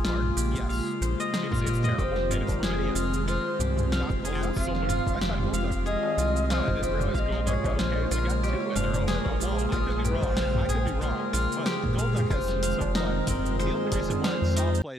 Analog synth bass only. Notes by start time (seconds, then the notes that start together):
Already playing: A#1
0.37 A#1
1.01 A#1
1.52 A#2
1.98 F1
2.48 F1
2.95 F1
3.60 C2
4.10 F1
4.56 F1
5.06 F1
5.53 F1
6.17 C2
6.68 F1
7.14 A#1
7.64 A#1
8.11 A#1
8.76 F1
9.26 A#1
9.72 A#1
10.22 A#1
10.69 A#1
11.33 A#1
11.84 A#2
12.30 F1
12.80 F1
13.27 F1
13.92 F1
14.42 F2